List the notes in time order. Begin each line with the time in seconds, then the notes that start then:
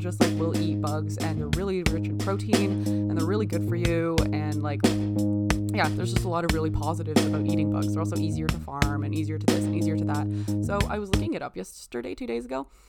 Already playing: G#2
0.20 G#2, snare, closed hi-hat
0.54 G#2, snare, closed hi-hat
0.87 closed hi-hat
1.20 G#2, snare, closed hi-hat
1.36 D#2
1.53 kick, closed hi-hat
1.86 G#2, kick, closed hi-hat
2.20 snare, closed hi-hat
2.52 G#2, snare, closed hi-hat
2.86 G#2, closed hi-hat
3.19 closed hi-hat
3.52 G#2, closed hi-hat
3.68 A#2
3.85 kick, closed hi-hat
4.18 G#2, kick, closed hi-hat
4.52 closed hi-hat
4.83 G#2, snare, closed hi-hat
5.16 G#2, closed hi-hat
5.50 kick, closed hi-hat
5.83 G#2, snare, closed hi-hat
5.99 A#2
6.16 kick, closed hi-hat
6.49 G#2, kick, closed hi-hat
6.83 closed hi-hat
7.16 G#2, snare, closed hi-hat
7.48 G#2, closed hi-hat
7.82 closed hi-hat
8.15 G#2, closed hi-hat
8.32 D#2
8.49 kick, closed hi-hat
8.82 G#2, kick, closed hi-hat
9.16 closed hi-hat
9.48 G#2, snare, closed hi-hat
9.81 G#2, closed hi-hat
10.14 closed hi-hat
10.48 G#2, closed hi-hat
10.63 D#2
10.81 kick, closed hi-hat
11.13 G#2, kick, closed hi-hat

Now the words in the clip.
just like will eat bugs and they're really rich in protein and they're really good for you and like yeah, there's just a lot of really positives about eating bugs. They're also easier to farm and easier to this and easier to that. So I was looking it up yesterday, two days ago,